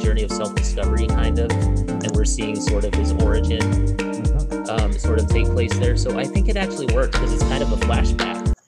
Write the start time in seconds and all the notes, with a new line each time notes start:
0.04 kick, shaker
0.18 shaker
0.30 G3 A#3 F4 A4, shaker
0.45 shaker
0.57 finger snap, kick, cross-stick, shaker
0.71 shaker
0.83 C2 G3 A#3 F4 A4, shaker
0.97 shaker
1.09 D2 F3 C4 D4 A4, kick, shaker
1.23 shaker
1.36 shaker
1.50 G2 F3 C4 D4 A4, finger snap, cross-stick, shaker
1.62 kick, shaker
1.76 shaker
1.88 F3 C4 D4 A4, shaker
2.03 shaker
2.14 kick, shaker
2.29 shaker
2.40 F3 C4 D4 A4, shaker
2.55 shaker
2.67 finger snap, kick, cross-stick, shaker
2.81 shaker
2.93 D2 F3 C4 D4 A4, finger snap, cross-stick, shaker
3.08 shaker
3.20 D#2 G3 D4 D#4 A#4, kick, shaker
3.34 shaker
3.46 shaker
3.60 G2 G3 D4 D#4 A#4, finger snap, cross-stick, shaker
3.72 kick, shaker
3.87 shaker
3.98 G3 D4 D#4 A#4, finger snap, cross-stick, shaker
4.13 shaker
4.25 kick, shaker
4.39 shaker
4.51 G3 D4 D#4 A#4, shaker
4.66 shaker
4.78 finger snap, kick, cross-stick, shaker
4.92 shaker
5.04 D#2 G3 D4 D#4 A#4, shaker
5.19 shaker
5.30 F2 G3 D#4 F4 A#4, kick, shaker
5.45 shaker
5.57 shaker
5.71 G2 G3 D#4 F4 A#4, finger snap, cross-stick, shaker
5.83 kick, shaker
5.98 shaker
6.09 G3 D#4 F4 A#4, shaker
6.24 shaker
6.35 kick, shaker
6.50 shaker
6.62 G3 D#4 F4 A#4, shaker
6.76 shaker
6.88 finger snap, kick, cross-stick, shaker
7.02 shaker
7.14 F1 G3 D#4 F4 A#4, finger snap, cross-stick, clap, shaker
7.29 shaker
7.41 G1 G3 A#3 F4 A4, kick, crash, shaker
7.55 shaker
7.81 D2 G3 A#3 F4 A4, finger snap, cross-stick, shaker
7.93 kick, shaker
8.08 shaker
8.20 G3 A#3 F4 A4, finger snap, cross-stick, clap
8.34 shaker
8.46 kick, shaker